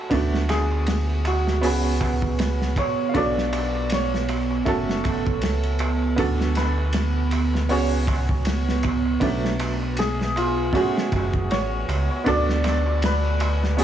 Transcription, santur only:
Already playing: F#4 A4
0.50 G#4
1.27 F#4
1.65 B4
2.78 C#5
3.09 F5
3.17 D5
3.93 C#5
4.69 A4
6.56 B4
7.70 C#5
9.99 G#4
10.37 F4
10.74 F#4
11.51 C#5
12.28 D5
13.05 B4
13.80 G#4

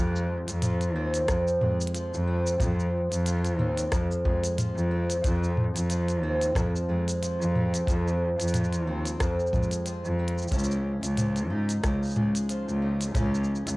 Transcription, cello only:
Already playing: F2
0.48 F2
0.95 D#2
1.28 F2
1.61 F2
2.13 F2
2.60 F2
3.12 F2
3.59 D#2
3.92 F2
4.25 F2
4.76 F2
5.24 F2
5.75 F2
6.23 D#2
6.55 F2
6.89 F2
7.40 F2
7.87 F2
8.39 F2
8.87 D#2
9.20 F2
9.53 F2
10.04 F2
10.51 C#2
11.03 C#2
11.50 G#2
11.84 C#2
12.16 C#2
12.68 C#2
13.15 C#2
13.67 C#2

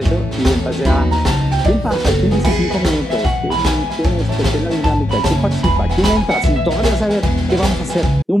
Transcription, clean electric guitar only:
2.45 G#4
2.70 B4
3.10 E5
3.24 F#5
3.50 B5
3.65 G#5
4.84 A5
5.11 B5
5.23 A5
5.37 G#5
5.63 B5
5.76 G#5
5.90 F#5
6.04 B5
6.17 G#5
6.29 F#5
6.43 E5
6.56 E5

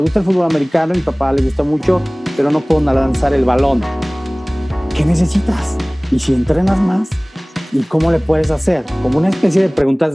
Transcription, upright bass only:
0.95 C#2
1.39 C#2
1.83 G#1
2.72 C#2
4.48 C#2
4.91 C#2
8.00 C#2
8.44 C#2
8.89 G#1
9.77 C#2

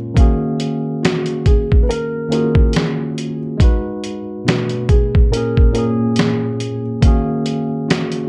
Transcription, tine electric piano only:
Already playing: A#2 G#3 C#4 F4 A#4
0.14 D#3 A#3 C#4 F5
0.20 F#4 G#4
2.28 D#3 A#3 C#4 F4
2.33 F#4 G#4
3.58 G#3 D#4
3.62 F#4 B4
4.45 B2 A3 D4
4.51 B4
5.31 A#2 A#3
5.35 C#4 G#4
5.72 A#2 A#3
5.76 C#4 G#4
7.01 D#3 A#3 C#4 F5
7.06 F#4 G#4

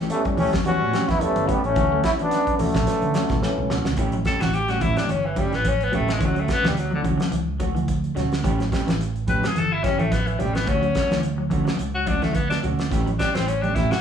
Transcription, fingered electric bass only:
0.53 E2
0.81 A2
1.09 E2
1.37 G1
1.64 A1
1.76 D2
2.75 A1
3.03 D3
3.30 A1
3.58 C#2
3.86 D2
3.97 A1
4.42 A1
4.82 A2
4.97 muted fingered electric bass stroke
5.09 G1
5.52 A1
5.93 A1
6.21 D2
6.63 D2
7.04 D3
7.20 muted fingered electric bass stroke
7.31 C#2
7.75 D2
8.15 D2
8.44 A1
8.87 A1
9.28 A2
9.44 muted fingered electric bass stroke
9.56 G1
10.00 A1
10.40 A1
10.67 D2
11.11 D2
11.51 D3
11.67 muted fingered electric bass stroke
11.79 C#2
12.23 D2
12.63 D2
12.92 A1
13.35 A1
13.76 A2
13.91 muted fingered electric bass stroke

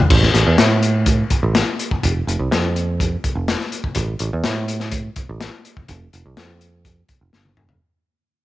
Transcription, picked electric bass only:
0.10 A1
0.34 A1
0.47 E2
0.59 A2
1.43 A1
2.03 F1
2.27 F1
2.39 C2
2.51 F2
3.35 F1
3.96 A1
4.20 A1
4.33 E2
4.45 A2
5.29 A1
5.89 F1
6.13 F1
6.26 C2
6.37 F2
7.21 F1
7.33 G1
7.57 F1

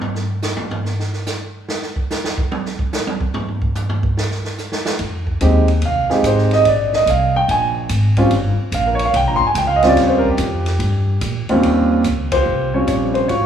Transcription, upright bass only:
4.99 F2
5.41 D#2
5.83 C2
6.09 muted upright bass stroke
6.23 G#1
6.65 A#1
7.06 C2
7.48 A#1
7.89 G#1
8.30 G1
8.57 muted upright bass stroke
8.72 A#1
9.14 C2
9.27 A#1
9.41 G1
9.55 C#2
9.95 D#2
10.37 F2
10.79 G2
11.21 A#2
11.49 muted upright bass stroke
11.63 D#2
12.05 C#2
12.46 C2
12.87 A#1
13.28 G#1

